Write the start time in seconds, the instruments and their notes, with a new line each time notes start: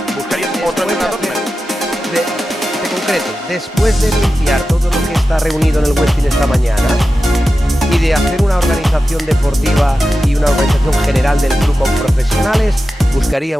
Already playing: riser
0.08 supersaw synth G#3 D#4 F4 C5 F5, synth pluck F5, kick, snare, closed hi-hat, cabasa
0.20 closed hi-hat, cabasa
0.30 clean electric guitar F3 G#3 C4 D#4, snare, open hi-hat, cabasa
0.43 supersaw synth G#3 D#4 F4 C5 G5, synth pluck G5, closed hi-hat, cabasa
0.54 supersaw synth G#3 D#4 F4 F5, synth pluck F5, kick, snare, closed hi-hat, cabasa
0.66 cabasa
0.77 clean electric guitar F3 G#3 C4 D#4, snare, open hi-hat, cabasa
0.89 supersaw synth G#3 D#4 F4 C5 G5, synth pluck G5, closed hi-hat, cabasa
1.00 supersaw synth G#3 D#4, synth pluck F5, kick, snare, closed hi-hat, cabasa
1.12 closed hi-hat, cabasa
1.23 clean electric guitar F3 G#3 C4 D#4, snare, open hi-hat, cabasa
1.35 supersaw synth G#3 D#4 F4 C5 G5, synth pluck G5, closed hi-hat, cabasa
1.46 supersaw synth G#3 D#4 F4 C5 F5, synth pluck F5, kick, snare, closed hi-hat, cabasa
1.58 cabasa
1.69 clean electric guitar F3 G#3 C4 D#4, snare, open hi-hat, cabasa
1.81 supersaw synth G#3 D#4 F4 C5 G5, synth pluck G5, closed hi-hat, cabasa
1.92 clean electric guitar F3 G#3 C4 D#4, supersaw synth G#3 D#4 F4 C5 F5, synth pluck F5, kick, snare, closed hi-hat, cabasa
2.04 snare, closed hi-hat, cabasa
2.15 clean electric guitar F3 G#3 C4 D#4, supersaw synth G#3 D#4 F4 C5 F5, synth pluck F5, snare, open hi-hat, cabasa
2.27 snare, closed hi-hat, cabasa
2.38 clean electric guitar F3 G#3 C4 D#4, supersaw synth G#3 D#4 C5 F5, synth pluck F5, kick, snare, closed hi-hat, cabasa
2.50 snare, open hi-hat, cabasa
2.61 clean electric guitar F3 G#3 C4 D#4, supersaw synth G#3 D#4 F4 C5 F5, synth pluck F5, snare, open hi-hat, cabasa
2.73 snare, closed hi-hat, cabasa
2.84 clean electric guitar F3 G#3 C4 D#4, supersaw synth G#3 D#4 F4 C5, synth pluck F5, kick, snare, closed hi-hat, cabasa
2.91 snare
2.97 snare, closed hi-hat, cabasa
3.02 snare
3.07 clean electric guitar F3 G#3 C4 D#4, supersaw synth G#3 D#4 F4 C5 F5, synth pluck F5, snare, open hi-hat, cabasa
3.14 snare
3.20 snare, closed hi-hat, cabasa
3.25 snare
3.77 detuned saw bass F1, supersaw synth G#3 D#4 F4 C5 F5, synth pluck F5, kick, closed hi-hat, crash, ride, impact, cabasa
3.89 closed hi-hat
4.00 open hi-hat, cabasa
4.12 detuned saw bass F1, supersaw synth G#3 D#4 F4 C5 G5, synth pluck G5, closed hi-hat, cabasa
4.23 kick, clap, closed hi-hat, ride, cabasa
4.35 cabasa
4.47 detuned saw bass F1, supersaw synth G#3 D#4 F4 C5 F5, synth pluck F5, open hi-hat, cabasa
4.58 finger snap, closed hi-hat, cabasa
4.70 kick, closed hi-hat, ride, cabasa
4.81 closed hi-hat, cabasa
4.93 detuned saw bass F1, supersaw synth G#3 D#4 F4 C5 G5, synth pluck G5, clap, open hi-hat, cabasa
5.04 closed hi-hat, cabasa
5.16 kick, clap, closed hi-hat, ride, cabasa
5.39 open hi-hat, cabasa
5.50 finger snap, closed hi-hat, cabasa
5.62 detuned saw bass A#1, supersaw synth A#3 C#4 F4 C#5 F5, synth pluck F5, kick, closed hi-hat, ride, cabasa
5.74 closed hi-hat, cabasa
5.85 open hi-hat, cabasa
5.97 detuned saw bass A#1, supersaw synth A#3 C#4 F4 C#5 F5, synth pluck F5, closed hi-hat, cabasa
6.08 kick, clap, closed hi-hat, ride, cabasa
6.20 closed hi-hat, cabasa
6.31 detuned saw bass A#1, supersaw synth A#3 C#4 F4 C#5 D#5, synth pluck D#5, open hi-hat, cabasa
6.43 finger snap, closed hi-hat, cabasa
6.54 kick, closed hi-hat, ride, cabasa
6.66 closed hi-hat, cabasa
6.77 detuned saw bass A#1, supersaw synth A#3 C#4 F4 C#5 F5, synth pluck F5, open hi-hat, cabasa
6.89 detuned saw bass A#1, supersaw synth A#3 C#4 F4 C#5 G#5, synth pluck G#5, closed hi-hat, cabasa
7.00 kick, clap, closed hi-hat, ride, cabasa
7.23 detuned saw bass A#1, supersaw synth A#3 C#4 F4 C#5 F5, synth pluck F5, open hi-hat, cabasa
7.35 finger snap, closed hi-hat, cabasa
7.47 detuned saw bass C#2, supersaw synth G#3 C#4 F4 C#5 F5, synth pluck F5, kick, closed hi-hat, ride, cabasa
7.58 closed hi-hat
7.70 open hi-hat, cabasa
7.81 detuned saw bass C#2, supersaw synth G#3 C#4 F4 C#5 G#5, synth pluck G#5, closed hi-hat, cabasa
7.93 kick, clap, closed hi-hat, ride, cabasa
8.04 cabasa
8.16 detuned saw bass C#2, supersaw synth G#3 C#4 F4 C#5 F5, synth pluck F5, open hi-hat, cabasa
8.27 finger snap, closed hi-hat, cabasa
8.39 kick, closed hi-hat, ride, cabasa
8.50 closed hi-hat, cabasa
8.62 detuned saw bass C#2, supersaw synth G#3 C#4 F4 C#5 G#5, synth pluck G#5, clap, open hi-hat, cabasa
8.73 closed hi-hat, cabasa
8.85 kick, clap, closed hi-hat, ride, cabasa
9.08 open hi-hat, cabasa
9.20 finger snap, closed hi-hat, cabasa
9.31 detuned saw bass G#1, supersaw synth G#3 D#4 F4 C5 F5, synth pluck F5, kick, closed hi-hat, ride, cabasa
9.43 closed hi-hat, cabasa
9.54 open hi-hat, cabasa
9.66 detuned saw bass G#1, supersaw synth G#3 D#4 F4 C5 F5, synth pluck F5, closed hi-hat, cabasa
9.77 kick, clap, closed hi-hat, ride, cabasa
9.89 closed hi-hat, cabasa
10.00 detuned saw bass G#1, supersaw synth G#3 D#4 F4 C5 D#5, synth pluck D#5, open hi-hat, cabasa
10.12 finger snap, closed hi-hat, cabasa
10.23 kick, closed hi-hat, ride, cabasa
10.35 closed hi-hat, cabasa
10.46 detuned saw bass G#1, supersaw synth G#3 D#4 F4 C5 F5, synth pluck F5, open hi-hat, cabasa
10.58 detuned saw bass G#1, supersaw synth G#3 D#4 F4 C5 A#5, synth pluck A#5, closed hi-hat, cabasa
10.70 kick, clap, closed hi-hat, ride, cabasa
10.93 detuned saw bass G#1, supersaw synth G#3 D#4 F4 C5 F5, synth pluck F5, open hi-hat, cabasa
11.04 finger snap, closed hi-hat, cabasa
11.16 detuned saw bass F1, supersaw synth G#3 D#4 F4 C5 F5, synth pluck F5, kick, closed hi-hat, ride, cabasa
11.27 closed hi-hat
11.39 open hi-hat, cabasa
11.50 detuned saw bass F1, supersaw synth G#3 D#4 F4 C5 G5, synth pluck G5, closed hi-hat, cabasa
11.62 kick, clap, closed hi-hat, ride, cabasa
11.74 cabasa
11.85 detuned saw bass F1, supersaw synth G#3 D#4 F4 C5 F5, synth pluck F5, open hi-hat, cabasa
11.97 finger snap, closed hi-hat, cabasa
12.08 kick, closed hi-hat, ride, cabasa
12.20 closed hi-hat, cabasa
12.31 detuned saw bass F1, supersaw synth G#3 D#4 F4 C5 G5, synth pluck G5, clap, open hi-hat, cabasa
12.43 closed hi-hat, cabasa
12.54 kick, clap, closed hi-hat, ride, cabasa
12.77 open hi-hat, cabasa
12.89 finger snap, closed hi-hat, cabasa
13.00 detuned saw bass A#1, supersaw synth A#3 C#4 F4 C#5 F5, synth pluck F5, kick, closed hi-hat, ride, cabasa
13.12 closed hi-hat, cabasa
13.23 open hi-hat, cabasa